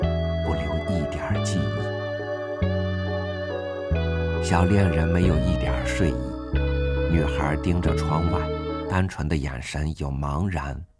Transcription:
0.00 E2 D4 F#4 G#4 D5 E5
0.44 F#4 G#4 B4
0.87 F#4 G#4 D5
1.30 G#2 F#4 G#4 E5
1.36 D5
1.77 F#4 G#4 D5
2.19 F#4 G#4 D5
2.61 F#2 F#4 G#4 D5
3.07 F#4 G#4 D5
3.50 F#4 G#4 B4 C#5
3.91 E2 F#4 G#4 E5
3.96 B4
4.36 F#4 G#4 B4
4.80 F#4 G#4 D5
5.22 B1 C#4 D#4 A4 C#5
5.26 D#5
5.66 D#4 A4 C#5
5.84 C#5
6.09 D#4 A4 C#5
6.52 C#2 D#4 A4 B4
6.56 B4
6.96 D#4 A4 B4
7.40 D#4 A4 C#5
7.83 D#2 D#4 A4 C#5
7.89 A4
8.27 D#4 A4 D#5
8.69 D#4 A4 C#5

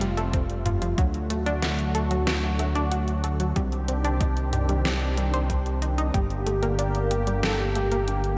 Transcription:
Already playing: F1 C3 G3 A3 F4
0.01 G3, closed hi-hat
0.17 A3, closed hi-hat
0.33 C4, kick, closed hi-hat
0.50 closed hi-hat
0.66 F4, closed hi-hat, mid tom
0.82 F3, closed hi-hat
0.98 D2 D3 F#3 F#4, kick, closed hi-hat
1.14 closed hi-hat
1.30 A3, closed hi-hat
1.46 D4, closed hi-hat
1.62 F#4, snare, closed hi-hat
1.79 closed hi-hat
1.95 A4, closed hi-hat
2.11 F#3, closed hi-hat
2.27 F#3, snare, closed hi-hat
2.59 A3, closed hi-hat
2.75 D4, closed hi-hat
2.92 F#4, closed hi-hat
3.08 closed hi-hat
3.24 A4, closed hi-hat
3.40 F#3, closed hi-hat
3.56 C2 D#3 G3 C4 D4 G4, kick, closed hi-hat
3.72 closed hi-hat
3.88 C4, closed hi-hat
4.04 D4, closed hi-hat
4.21 D#4, kick, closed hi-hat
4.37 closed hi-hat
4.53 G4, closed hi-hat, mid tom
4.69 G3, closed hi-hat
4.85 G3, snare, closed hi-hat
5.17 G3, closed hi-hat
5.34 C5, closed hi-hat
5.50 G3, kick, closed hi-hat
5.66 closed hi-hat
5.82 D#4, closed hi-hat
5.98 D#4, closed hi-hat
6.14 G1 D3 G3 A#3 G4, kick, closed hi-hat
6.30 closed hi-hat
6.46 A3, closed hi-hat
6.63 A#3, closed hi-hat
6.78 D4 A#4, closed hi-hat
6.95 closed hi-hat
7.11 G4, closed hi-hat
7.27 G3, closed hi-hat
7.43 G3 A4, snare, closed hi-hat
7.75 A3 G4, closed hi-hat
7.92 A#3, closed hi-hat
8.08 D4, closed hi-hat
8.24 closed hi-hat

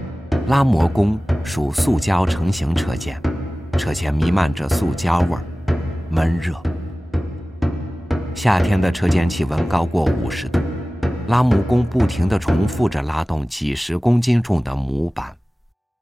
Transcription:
0.07 frame drum
0.32 frame drum
0.80 frame drum
1.05 frame drum
1.29 frame drum
1.54 frame drum
1.78 frame drum
2.27 frame drum
2.51 frame drum
2.76 frame drum
3.00 frame drum
3.24 frame drum
3.73 frame drum
3.98 frame drum
4.22 frame drum
4.71 frame drum
5.20 frame drum
5.68 frame drum
5.93 frame drum
6.16 frame drum
6.65 frame drum
6.90 frame drum
7.14 frame drum
7.38 frame drum
7.62 frame drum
8.11 frame drum
8.36 frame drum
8.60 frame drum
8.85 frame drum
9.09 frame drum
9.58 frame drum
9.82 frame drum
10.06 frame drum
10.30 frame drum
10.54 frame drum
11.03 frame drum
11.51 frame drum
11.76 frame drum
12.00 frame drum
12.24 frame drum
12.48 frame drum
12.72 frame drum

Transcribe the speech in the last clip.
拉模工属塑胶成型车间，车间弥漫着塑胶味儿，闷热。夏天的车间气温高过五十度。拉木工不停的重复着拉动几十公斤重的模板。